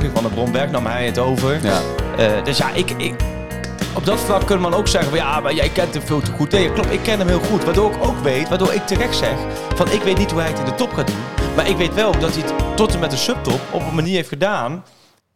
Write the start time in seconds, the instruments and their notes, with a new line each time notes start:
Already playing: clean electric guitar G#3 B3, grand piano B3 F4 G#4 B4
0.01 kick
0.16 clean electric guitar G#3, snare, closed hi-hat
0.32 picked electric bass F2
0.47 picked electric bass F3, clean electric guitar B3, closed hi-hat
0.77 picked electric bass F2, clean electric guitar D#4, closed hi-hat
0.92 clean electric guitar F4
1.08 picked electric bass F2, clean electric guitar B3, closed hi-hat
1.38 picked electric bass F2, clean electric guitar G#3, snare, closed hi-hat
1.68 picked electric bass A#1, grand piano B3 F4 G#4 C#5, clean electric guitar B3, open hi-hat
1.98 picked electric bass B1, grand piano B2 D#4 F#4 A#4, clean electric guitar F#3, kick, closed hi-hat
2.29 picked electric bass B1, clean electric guitar A#3, closed hi-hat
2.59 clean electric guitar F#3, snare, closed hi-hat
2.75 picked electric bass B1
2.89 picked electric bass B2, clean electric guitar A#3, closed hi-hat
3.20 picked electric bass B1, clean electric guitar D#4, kick, closed hi-hat
3.50 picked electric bass B1, clean electric guitar A#3, closed hi-hat
3.80 picked electric bass B1, clean electric guitar F#3, snare, closed hi-hat
4.10 picked electric bass G#1, clean electric guitar A#3, grand piano B3 D#4 F#4 A#4, open hi-hat
4.41 picked electric bass A#1, clean electric guitar F3, grand piano A#3 D4 F4 A#4, kick, closed hi-hat
4.72 picked electric bass A#1, clean electric guitar A#3, closed hi-hat
4.87 kick
5.02 clean electric guitar F3, snare, closed hi-hat
5.17 picked electric bass A#1
5.32 picked electric bass A#2, clean electric guitar A#3, closed hi-hat
5.62 clean electric guitar D4, kick, snare
5.78 picked electric bass A#2, snare
5.93 picked electric bass A#1, clean electric guitar G#3
6.08 picked electric bass A#1, clean electric guitar A#3, high tom
6.23 picked electric bass A#1, clean electric guitar F3, mid tom
6.53 picked electric bass A#1, grand piano A#3 D4 F4 G#4, clean electric guitar A#3, floor tom
6.68 floor tom
6.83 picked electric bass B1, clean electric guitar F#3 D#4, grand piano B3 D#4 F#4 G#4, ambient pad B3 F#5 G#5 D#6, kick, crash
7.13 clean electric guitar F#3, closed hi-hat
7.28 picked electric bass B1, grand piano B3 D#4 F#4 G#4, kick
7.43 clean electric guitar G#3, snare, closed hi-hat
7.59 grand piano B3 D#4 F#4 A#4
7.74 picked electric bass B1, clean electric guitar D#4, kick, closed hi-hat
8.04 picked electric bass B2, clean electric guitar F#3, kick, closed hi-hat
8.34 clean electric guitar G#3, closed hi-hat
8.50 picked electric bass B1
8.65 clean electric guitar F#3, snare, closed hi-hat
8.95 picked electric bass G#1, clean electric guitar D#3, grand piano C4 D#4 G#4 A#4, ambient pad C5 G#5 A#5, kick, open hi-hat
9.25 clean electric guitar D#3 C4, closed hi-hat
9.56 clean electric guitar D#3, closed hi-hat
9.70 picked electric bass G#1, grand piano C4 D#4 G#4 C5, kick
9.86 clean electric guitar A#3, snare, closed hi-hat
10.01 grand piano C4 D#4 G#4 A#4
10.17 picked electric bass G#1, clean electric guitar C4, kick, closed hi-hat
10.47 picked electric bass G#2, clean electric guitar D#3, closed hi-hat
10.78 clean electric guitar A#3, closed hi-hat
10.93 picked electric bass A#1
11.08 clean electric guitar D#3, snare, closed hi-hat
11.38 picked electric bass C#2, clean electric guitar D#3, grand piano C#4 D#4 F4 G#4, ambient pad C#5 F5, kick, open hi-hat
11.68 clean electric guitar D#3 F4, closed hi-hat
11.98 clean electric guitar G#3, closed hi-hat
12.14 picked electric bass C#2, grand piano C#4 D#4 F4 G#4, kick
12.28 clean electric guitar C#4, snare, closed hi-hat
12.43 grand piano C#4 D#4 F4 A#4
12.59 picked electric bass C#2, clean electric guitar F4, kick, closed hi-hat
12.89 picked electric bass C#3, clean electric guitar G#3, kick, closed hi-hat
13.20 clean electric guitar C#4, closed hi-hat
13.36 picked electric bass C#2
13.50 clean electric guitar G#3, snare, closed hi-hat
13.80 picked electric bass B1, clean electric guitar C#4, open hi-hat